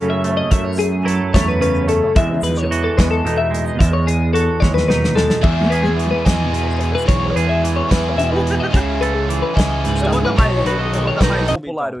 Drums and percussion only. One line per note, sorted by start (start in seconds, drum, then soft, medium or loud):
0.24 closed hi-hat medium
0.51 kick medium
0.51 closed hi-hat medium
0.80 closed hi-hat medium
1.08 closed hi-hat medium
1.34 kick medium
1.34 snare loud
1.34 closed hi-hat medium
1.62 closed hi-hat medium
1.88 closed hi-hat medium
2.16 kick loud
2.16 closed hi-hat medium
2.44 closed hi-hat medium
2.72 closed hi-hat medium
2.99 kick medium
2.99 snare loud
2.99 closed hi-hat medium
3.26 closed hi-hat medium
3.54 closed hi-hat medium
3.80 kick medium
3.80 closed hi-hat medium
4.08 closed hi-hat medium
4.35 closed hi-hat medium
4.62 kick medium
4.62 snare medium
4.77 snare medium
4.90 snare medium
5.04 snare medium
5.17 snare medium
5.30 snare medium
5.44 kick loud
5.44 crash medium
5.72 closed hi-hat medium
5.99 closed hi-hat medium
6.26 kick medium
6.26 snare loud
6.26 closed hi-hat medium
6.54 closed hi-hat medium
6.81 closed hi-hat medium
7.09 kick medium
7.09 closed hi-hat medium
7.37 closed hi-hat medium
7.65 closed hi-hat medium
7.91 kick medium
7.91 snare loud
7.91 closed hi-hat medium
8.19 closed hi-hat medium
8.47 closed hi-hat medium
8.74 kick loud
8.74 closed hi-hat medium
9.02 closed hi-hat medium
9.30 closed hi-hat medium
9.57 kick medium
9.57 snare loud
9.57 closed hi-hat medium
9.85 closed hi-hat medium
10.13 closed hi-hat medium
10.39 kick loud
10.39 closed hi-hat medium
10.66 closed hi-hat medium
10.93 closed hi-hat medium
11.21 kick medium
11.21 snare loud
11.21 closed hi-hat medium
11.48 closed hi-hat medium